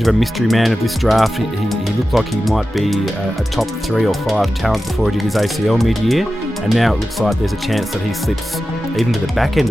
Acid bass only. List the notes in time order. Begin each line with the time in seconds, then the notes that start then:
0.05 D#3
0.35 G#3
0.50 G#3
0.81 E4
0.96 B3
1.11 G#3
1.41 D#3
1.72 G#3
1.87 G#3
2.17 E4
2.32 B3
2.47 E4
2.78 D3
3.08 G3
3.23 G3
3.53 D4
3.69 B3
3.84 E4
4.14 D3
4.44 G3
4.59 G3
4.90 F#4
5.05 C4
5.20 G#3
5.50 D#3
5.81 G#3
5.96 G#3
6.26 F#4
6.41 C4
6.56 G#3
6.87 D#3
7.17 G#3
7.32 E3
7.62 C#4
7.78 G#3
7.93 D#4
8.23 C#3
8.53 E3
8.68 E3
8.84 C#4
9.14 C#3
9.29 B3
9.44 G#3
9.59 D#3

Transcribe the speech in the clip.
of a mystery man of this draft. He, he, he looked like he might be a, a top three or five talent before he did his ACL mid-year, and now it looks like there's a chance that he slips even to the back end